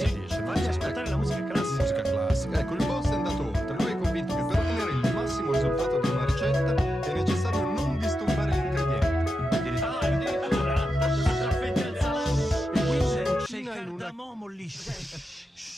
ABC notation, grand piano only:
X:1
M:9/8
L:1/8
Q:3/8=80
K:Emix
V:1 name="Grand piano"
z E F E2 E G C C- | C E D D2 E F E D | E G E2 E F G2 E | F F2 D2 E E F G |
E G E2 E F G2 E | F F2 D2 E E F G |]